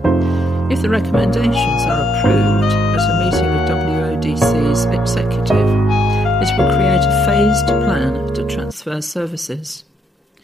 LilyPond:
<<
  \new Staff \with { instrumentName = "Harmonica" } { \time 6/8 \key bes \minor \tempo 4. = 55 r2 aes''8 f''8~ | f''8 ees''8 f''8 ges''4 r8 | r2 aes''8 f''16 ges''16 | f''2 r4 | }
  \new Staff \with { instrumentName = "Upright piano" } { \time 6/8 \key bes \minor <a ees' f' c''>4. <bes des' f' des''>4. | <aes ees' ges' c''>4. <bes ees' ges' des''>4. | <bes f' aes' des''>4. <c' ges' aes' ees''>4. | <bes f' aes' des''>4. <bes f' aes' des''>4. | }
  \new Staff \with { instrumentName = "Upright piano" } { \clef bass \time 6/8 \key bes \minor <f,, f,>4. <bes,, bes,>4. | <aes,, aes,>4. <ees, ees>4. | <bes,, bes,>4. <aes,, aes,>4. | <des, des>2. | }
  \new Staff \with { instrumentName = "Fretless electric bass" } { \clef bass \time 6/8 \key bes \minor f,4. bes,,4. | aes,,4. ees,4. | bes,,4. aes,,4. | des,2. | }
>>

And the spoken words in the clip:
If the recommendations are approved at a meeting of WODC's executive, it will create a phased plan to transfer services.